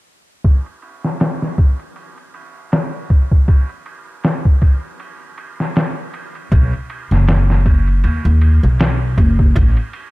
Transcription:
0.44 kick medium
0.44 ride medium
0.66 ride soft
0.82 ride medium
1.04 snare soft
1.20 snare loud
1.20 ride medium
1.42 snare soft
1.58 kick medium
1.58 ride medium
1.79 ride soft
1.96 ride medium
2.18 ride soft
2.34 ride medium
2.72 snare loud
2.72 ride medium
3.10 kick medium
3.10 ride medium
3.32 kick medium
3.48 kick loud
3.48 ride medium
3.69 ride soft
3.86 ride medium
4.24 snare loud
4.24 ride medium
4.45 kick medium
4.62 kick medium
4.62 ride medium
5.00 ride medium
5.38 ride medium
5.60 snare soft
5.76 snare loud
5.76 ride medium
6.14 ride medium
6.35 ride soft
6.52 6.71 B1 medium
6.52 kick loud
6.52 ride medium
6.73 ride soft
6.90 ride medium
7.11 8.01 F#1 medium
7.11 snare soft
7.28 snare loud
7.28 ride medium
7.50 snare soft
7.66 kick medium
7.66 ride medium
7.87 ride soft
8.04 8.23 D#2 medium
8.04 ride medium
8.25 8.58 D#2 medium
8.25 ride soft
8.41 ride medium
8.63 9.15 B1 medium
8.80 snare loud
8.80 ride medium
9.18 9.52 F#1 medium
9.18 kick medium
9.18 ride medium
9.39 kick medium
9.56 9.75 A1 loud
9.56 kick loud
9.56 ride medium
9.77 ride soft
9.93 ride medium

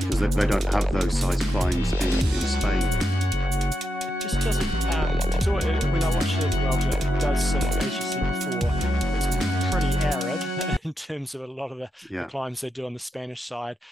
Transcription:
0.00 0.10 F#2 medium
0.00 closed hi-hat medium
0.12 0.50 F#1 loud
0.12 closed hi-hat medium
0.32 shaker medium
0.41 closed hi-hat medium
0.52 0.90 F#1 loud
0.52 closed hi-hat soft
0.52 shaker medium
0.61 closed hi-hat medium
0.72 closed hi-hat soft
0.81 closed hi-hat medium
0.92 1.10 F#1 loud
1.01 closed hi-hat medium
1.12 1.90 F#1 loud
1.21 open hi-hat loud
1.32 shaker medium
1.41 snare loud
1.41 closed hi-hat medium
1.41 reverse cymbal medium
1.61 kick medium
1.61 closed hi-hat medium
1.61 shaker medium
1.72 closed hi-hat medium
1.92 2.20 F#1 loud
2.01 snare medium
2.01 closed hi-hat medium
2.01 shaker medium
2.12 snare medium
2.12 closed hi-hat soft
2.21 2.40 F#1 medium
2.21 10.77 F#3 medium
2.21 10.77 C#4 medium
2.21 5.40 F#4 medium
2.21 3.79 F#4 loud
2.21 3.79 C#5 loud
2.21 3.79 F#5 loud
2.21 kick loud
2.21 closed hi-hat medium
2.21 crash medium
2.41 2.60 C#2 loud
2.41 closed hi-hat medium
2.61 3.00 F#1 loud
2.61 closed hi-hat medium
2.81 open hi-hat medium
2.92 shaker medium
3.01 3.30 F#2 loud
3.01 snare loud
3.01 closed hi-hat medium
3.21 closed hi-hat medium
3.32 3.70 F#1 loud
3.32 closed hi-hat medium
3.52 shaker medium
3.61 closed hi-hat medium
3.72 closed hi-hat soft
3.72 shaker medium
3.81 5.39 F#4 loud
3.81 5.39 C#5 loud
3.81 5.39 F#5 loud
3.81 closed hi-hat medium
4.01 closed hi-hat medium
4.21 closed hi-hat medium
4.32 4.70 F#1 loud
4.41 open hi-hat medium
4.52 shaker medium
4.61 snare loud
4.61 closed hi-hat medium
4.72 5.00 A1 loud
4.81 closed hi-hat medium
4.81 shaker medium
4.92 closed hi-hat medium
5.01 5.40 E1 loud
5.21 closed hi-hat medium
5.21 shaker medium
5.32 closed hi-hat soft
5.41 5.60 F#1 medium
5.41 8.60 E4 medium
5.41 6.99 F#4 loud
5.41 6.99 C#5 loud
5.41 6.99 F#5 loud
5.41 kick loud
5.41 closed hi-hat medium
5.61 5.80 C#2 loud
5.61 closed hi-hat medium
5.81 6.20 F#1 loud
5.81 closed hi-hat medium
6.01 open hi-hat medium
6.12 shaker medium
6.21 6.50 F#2 loud
6.21 snare loud
6.21 closed hi-hat medium
6.41 closed hi-hat medium
6.52 6.90 F#1 loud
6.52 closed hi-hat medium
6.72 shaker medium
6.81 closed hi-hat medium
6.92 7.00 F#1 loud
6.92 closed hi-hat soft
6.92 shaker medium
7.01 7.60 F#1 loud
7.01 8.59 F#4 loud
7.01 8.59 C#5 loud
7.01 8.59 F#5 loud
7.01 closed hi-hat medium
7.21 closed hi-hat medium
7.41 closed hi-hat medium
7.61 7.80 F#1 loud
7.61 open hi-hat medium
7.72 shaker medium
7.81 snare loud
7.81 closed hi-hat medium
8.01 closed hi-hat medium
8.01 shaker medium
8.12 closed hi-hat medium
8.21 8.30 F#1 loud
8.41 closed hi-hat medium
8.41 shaker medium
8.52 closed hi-hat soft
8.61 8.80 F#1 medium
8.61 10.77 F#4 medium
8.61 10.19 F#4 loud
8.61 10.19 C#5 medium
8.61 10.19 F#5 loud
8.61 kick loud
8.61 closed hi-hat medium
8.61 ride medium
8.81 9.00 C#2 loud
8.81 closed hi-hat medium
9.01 9.40 F#1 loud
9.01 closed hi-hat medium
9.01 ride soft
9.21 open hi-hat medium
9.32 shaker medium
9.41 9.70 F#2 medium
9.41 snare loud
9.41 closed hi-hat medium
9.41 ride medium
9.61 closed hi-hat medium
9.72 10.10 F#1 loud
9.72 closed hi-hat medium
9.81 ride soft
9.92 shaker medium
10.01 closed hi-hat medium
10.12 closed hi-hat soft
10.12 shaker medium
10.21 10.77 F#4 loud
10.21 10.77 C#5 loud
10.21 10.77 F#5 loud
10.21 closed hi-hat medium
10.21 ride medium
10.41 closed hi-hat medium
10.61 closed hi-hat medium
10.61 ride soft
10.72 10.77 F#1 loud

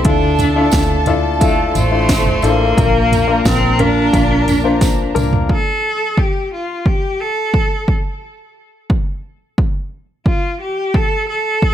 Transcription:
0.05 0.69 D2 medium
0.05 1.03 D3 medium
0.05 0.48 D4 medium
0.05 1.03 D4 medium
0.05 0.48 E4 medium
0.05 0.48 F4 medium
0.05 0.48 A4 medium
0.05 1.72 A4 medium
0.05 1.72 A5 medium
0.05 kick loud
0.05 closed hi-hat loud
0.39 closed hi-hat medium
0.39 floor tom medium
0.39 tambourine soft
0.55 0.99 D4 medium
0.55 0.99 E4 medium
0.55 0.99 F4 medium
0.55 0.99 A4 medium
0.71 1.71 D2 medium
0.71 kick loud
0.71 snare loud
0.71 closed hi-hat medium
0.71 tambourine medium
1.06 1.36 D4 medium
1.06 1.36 E4 medium
1.06 1.36 F4 medium
1.06 1.36 A4 medium
1.06 closed hi-hat medium
1.06 floor tom medium
1.06 tambourine soft
1.40 1.73 A3 medium
1.40 1.84 D4 medium
1.40 1.83 E4 medium
1.40 1.83 F4 medium
1.40 1.84 A4 medium
1.40 kick loud
1.40 closed hi-hat medium
1.40 tambourine soft
1.73 2.39 A1 loud
1.73 2.45 A3 medium
1.73 2.74 C5 medium
1.73 2.75 C6 loud
1.73 closed hi-hat medium
1.73 floor tom medium
1.73 tambourine medium
1.92 2.35 D4 medium
1.92 2.35 E4 medium
1.92 2.35 F4 medium
1.92 2.35 C5 medium
2.09 kick loud
2.09 snare loud
2.09 closed hi-hat medium
2.09 tambourine medium
2.26 floor tom medium
2.42 2.75 A1 medium
2.42 3.45 A#3 loud
2.42 2.71 D4 medium
2.42 2.71 E4 medium
2.42 2.72 F4 medium
2.42 2.72 A4 medium
2.42 closed hi-hat medium
2.42 tambourine medium
2.76 3.41 A#1 medium
2.76 3.75 A#2 medium
2.76 3.20 A#3 medium
2.76 3.20 D4 medium
2.76 3.20 F4 medium
2.76 5.45 A#4 medium
2.76 3.20 A#4 medium
2.76 5.45 A#5 medium
2.76 kick loud
2.76 closed hi-hat loud
2.76 tambourine soft
3.12 closed hi-hat medium
3.12 floor tom medium
3.12 tambourine soft
3.28 3.71 A#3 medium
3.28 3.71 D4 medium
3.28 3.71 F4 medium
3.28 3.71 A#4 medium
3.45 4.10 A#1 medium
3.45 3.81 C4 loud
3.45 kick loud
3.45 snare loud
3.45 closed hi-hat medium
3.45 tambourine medium
3.79 4.08 A#3 medium
3.79 5.16 D4 loud
3.79 4.08 D4 medium
3.79 4.08 F4 medium
3.79 4.08 A#4 medium
3.79 closed hi-hat medium
3.79 floor tom medium
4.13 5.12 A#1 medium
4.13 4.56 A#3 medium
4.13 4.56 D4 medium
4.13 4.56 F4 medium
4.13 4.56 A#4 medium
4.13 kick loud
4.13 closed hi-hat medium
4.13 tambourine soft
4.48 closed hi-hat medium
4.48 floor tom medium
4.48 tambourine medium
4.64 5.07 A#3 medium
4.64 5.07 D4 medium
4.64 5.07 F4 medium
4.64 5.07 C5 medium
4.81 kick loud
4.81 snare medium
4.81 closed hi-hat medium
4.81 tambourine medium
5.15 5.47 C2 medium
5.15 5.44 A#3 medium
5.15 5.44 D4 medium
5.15 5.44 F4 medium
5.15 5.44 A#4 loud
5.15 closed hi-hat medium
5.15 mid tom medium
5.15 tambourine medium
5.33 floor tom medium
5.49 6.20 A4 medium
5.49 kick medium
6.17 6.52 G4 medium
6.17 kick medium
6.54 6.88 F4 medium
6.86 7.22 G4 medium
6.86 kick medium
7.21 7.88 A4 medium
7.54 kick medium
7.88 kick medium
8.90 kick medium
9.58 kick medium
10.26 10.58 F4 medium
10.26 kick medium
10.61 10.97 G4 medium
10.94 11.28 A4 medium
10.94 kick medium
11.29 11.74 A4 medium
11.62 kick medium

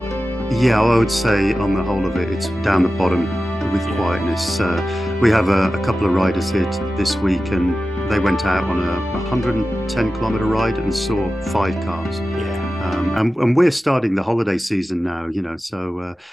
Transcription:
0.00 2.12 A1 medium
0.00 0.40 G3 medium
0.00 13.18 G3 medium
0.00 2.15 C4 medium
0.00 0.75 D4 medium
0.00 2.93 A4 medium
0.00 0.76 D5 medium
0.11 0.38 C4 loud
0.40 0.68 G3 medium
0.69 0.97 E4 medium
0.87 7.51 E5 medium
0.98 1.26 G3 medium
1.28 1.55 G4 loud
1.56 1.73 G3 medium
1.86 2.13 C4 medium
2.15 4.45 E2 medium
2.15 2.32 G3 loud
2.32 5.42 D4 medium
2.44 2.72 E4 medium
2.74 3.01 G3 loud
3.03 3.30 G4 medium
3.20 7.74 B4 medium
3.32 3.59 G3 medium
3.61 3.88 D4 loud
3.90 4.18 G3 medium
4.19 4.47 E4 medium
4.48 6.78 E2 medium
4.48 4.76 G3 medium
4.78 5.05 G4 loud
4.93 7.75 C4 medium
5.07 5.23 G3 medium
5.35 5.63 C4 medium
5.65 5.81 G3 loud
5.93 6.21 E4 medium
6.23 6.51 G3 loud
6.52 6.80 G4 medium
6.81 9.11 D2 medium
6.81 7.09 G3 medium
6.96 10.07 D4 medium
7.10 7.37 D4 loud
7.39 7.67 G3 medium
7.68 7.96 G4 medium
7.74 12.34 A4 medium
7.74 10.07 D5 medium
7.97 8.25 G3 medium
8.26 8.54 A4 loud
8.55 8.72 G3 medium
8.84 9.12 D4 medium
9.13 11.44 A1 medium
9.13 9.42 G3 medium
9.38 11.47 C4 medium
9.43 9.71 C4 loud
9.72 10.00 G3 medium
10.01 10.29 E4 medium
10.18 13.18 E5 medium
10.30 10.58 G3 medium
10.59 10.87 G4 loud
10.88 11.05 G3 medium
11.17 11.45 C4 medium
11.46 13.18 E2 medium
11.46 11.63 G3 loud
11.60 13.18 D4 medium
11.76 12.04 E4 medium
12.05 12.33 G3 loud
12.34 12.62 G4 medium
12.47 13.18 B4 medium
12.63 12.91 G3 medium
12.92 13.18 D4 loud

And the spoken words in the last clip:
Yeah, I would say on the whole of it, it's down the bottom with Yeah. quietness. Uh, we have a, a couple of riders here t- this week, and they went out on a 110 kilometer ride and saw five cars. Yeah, Um, and, and we're starting the holiday season now, you know, so uh,